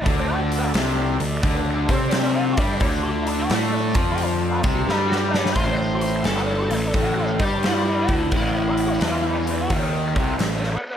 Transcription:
0.04 D2 D3 A3 D4 A4 D5, kick, open hi-hat
0.52 open hi-hat
0.74 C2 C3, snare, open hi-hat
1.20 D2 D3, open hi-hat
1.43 D2 D3, kick, open hi-hat
1.89 C3 C4, kick, open hi-hat
2.11 snare, open hi-hat
2.57 G2 G3, kick, open hi-hat
2.79 D2 D3 A3 D4 A4 D5, kick, open hi-hat
3.27 open hi-hat
3.50 A2 A3, snare, open hi-hat
3.94 F2 F3, kick, open hi-hat
4.18 open hi-hat
4.63 C2 C3, kick, open hi-hat
4.87 G2 G3, snare
5.12 snare
5.34 snare
5.46 snare
5.55 A1 A2 C4 E4 A4 C5, kick, open hi-hat
6.01 open hi-hat
6.24 G1 G2 A4, snare, open hi-hat
6.70 A1 A2, open hi-hat
6.94 A1 A2, kick, open hi-hat
7.39 G2 G3 G4, kick, open hi-hat
7.63 snare, open hi-hat
7.67 E4
8.08 D2 D3, kick, open hi-hat
8.32 A1 A2 C4 A4 E5, kick, open hi-hat
8.37 E4
8.77 open hi-hat
9.00 E2 E3, snare, open hi-hat
9.47 open hi-hat
9.70 D#2 D#3, kick, open hi-hat
10.16 C2 C3, kick, open hi-hat
10.39 A1 A2, snare, open hi-hat
10.63 snare

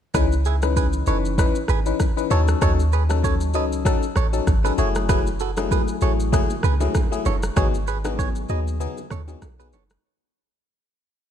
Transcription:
0.14 C#2 E3 C#4 D#4 G#4 B4, kick, cross-stick, shaker
0.32 shaker
0.45 E4 G#4, shaker
0.62 E3 C#4 D#4 B4, cross-stick, shaker
0.76 G#4 B4, kick, shaker
0.93 shaker
1.06 F#1 E3 C#4 D#4 A4 B4 C#5, shaker
1.25 shaker
1.38 E3 C#4 D#4 B4, kick, cross-stick, shaker
1.55 shaker
1.68 G#1 G#4 B4, cross-stick, shaker
1.86 E3 C#4 D#4 B4, shaker
2.00 kick, cross-stick, shaker
2.17 E3 C#4 D#4 B4, shaker
2.30 D#2 F#3 C#4 D#4 A4 C#5, shaker
2.48 cross-stick, shaker
2.61 D#2 F#3 C#4 D#4 A4 C#5, kick, cross-stick, shaker
2.80 shaker
2.93 G#4 B4, shaker
3.09 F#3 C#4 D#4 A4, cross-stick, shaker
3.24 A4 C#5, kick, shaker
3.40 shaker
3.54 C#2 F#3 C#4 D#4 A4 B4 D#5, shaker
3.72 shaker
3.85 F#3 C#4 D#4 A4, kick, cross-stick, shaker
4.03 shaker
4.16 A1 A4 C#5, cross-stick, shaker
4.33 F#3 C#4 D#4 A4, shaker
4.47 G#1, kick, cross-stick, shaker
4.64 F#3 C#4 D#4 G#4 A4 B4, shaker
4.78 F#1 F#3 A3 E4 G#4 A4 C#5, shaker
4.95 cross-stick, shaker
5.09 F#3 A3 E4 G#4 B4, kick, cross-stick, low conga, shaker
5.27 shaker
5.40 F#4 A4, shaker
5.57 F#3 A3 E4 G#4, cross-stick, low bongo, shaker
5.71 G#4 B4, kick, high bongo, shaker
5.88 shaker
6.01 A1 F#3 A3 E4 G#4 A4 C#5, shaker
6.20 shaker
6.32 F#3 A3 E4 G#4, kick, cross-stick, low conga, shaker
6.50 high bongo, shaker
6.63 C#2 G#4 B4, cross-stick, low conga, shaker
6.80 F#3 A3 E4 G#4, low bongo, shaker
6.95 kick, cross-stick, high bongo, shaker
7.11 F#3 A3 E4 G#4, shaker
7.25 F#1 A4 C#5, low bongo, shaker
7.43 cross-stick, shaker
7.56 G#1 F#3 B3 D#4 G#4 C#5, kick, cross-stick, low conga, shaker
7.74 shaker
7.87 G#4 B4, shaker
8.04 F#3 B3 D#4 G#4, cross-stick, low bongo, shaker
8.19 G#4 C#5, kick, high bongo, shaker
8.35 shaker
8.49 D#2 F#3 B3 D#4 G#4 B4 D#5, shaker
8.67 shaker
8.80 F#3 B3 D#4 G#4, low conga, shaker
8.97 high bongo, shaker
9.11 D#2 A4 C#5, cross-stick, low conga, shaker
9.28 F#3 B3 D#4 G#4, low bongo, shaker
9.42 B1, cross-stick, high bongo, shaker
9.59 F#3 B3 D#4 G#4 B4, shaker
9.73 F#1 A4 C#5, low bongo, shaker
9.90 cross-stick, shaker

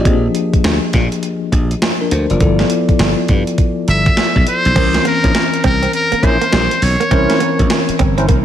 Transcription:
Already playing: G4 D#5
0.05 A#1 F3 A#3 C4 G#4, kick, closed hi-hat
0.13 D4
0.35 closed hi-hat
0.53 muted slap bass stroke, kick, closed hi-hat
0.64 D2, snare, closed hi-hat
0.93 A#2, kick, snare, closed hi-hat
1.12 closed hi-hat
1.23 closed hi-hat
1.52 A#1, kick, closed hi-hat
1.71 closed hi-hat
1.82 snare, closed hi-hat
2.01 D4 A#4
2.11 D2 C5, closed hi-hat
2.30 F#1 F4 D5, closed hi-hat
2.40 G1 F3 B3 E4 A4, kick, closed hi-hat
2.59 snare
2.70 closed hi-hat
2.89 muted slap bass stroke, kick, closed hi-hat
2.99 G1, snare, closed hi-hat
3.28 G2, kick, closed hi-hat
3.47 closed hi-hat
3.58 kick, closed hi-hat
3.88 G1 E5, closed hi-hat
4.06 kick, closed hi-hat
4.17 muted slap bass stroke, snare, closed hi-hat
4.36 B1, kick
4.47 C5, closed hi-hat
4.65 B1, closed hi-hat
4.75 C2 E3 C4 C#4 A#4, kick, closed hi-hat, crash
4.94 muted clean electric guitar stroke, snare, closed hi-hat
5.05 A#3 A#4, closed hi-hat
5.24 A#1 C#4 E4 A#4 C5, kick, closed hi-hat
5.35 muted clean electric guitar stroke, snare, closed hi-hat
5.54 closed hi-hat
5.64 C2 C4 A#4, kick, closed hi-hat
5.83 C4, closed hi-hat
5.93 A#4, closed hi-hat
6.12 A#3, muted slap bass stroke, closed hi-hat
6.23 A#1 C#4 E4 A#4 C5, muted clean electric guitar stroke, kick, closed hi-hat
6.41 A#3, closed hi-hat
6.52 A#1 G3, snare, closed hi-hat
6.71 muted clean electric guitar stroke, closed hi-hat
6.82 B1 C#5, open hi-hat
7.00 A#3, closed hi-hat
7.11 C2 E3 C4 C#4 E4 A#4 C5, kick, closed hi-hat
7.30 muted clean electric guitar stroke, snare, closed hi-hat
7.40 A#3, closed hi-hat
7.59 A#1, kick, closed hi-hat
7.70 muted clean electric guitar stroke, snare, closed hi-hat
7.89 muted slap bass stroke, closed hi-hat
7.99 G1 C4, kick, closed hi-hat
8.18 C4 C#4 E4 A#4 C5, closed hi-hat
8.29 C2 A#3, kick, closed hi-hat

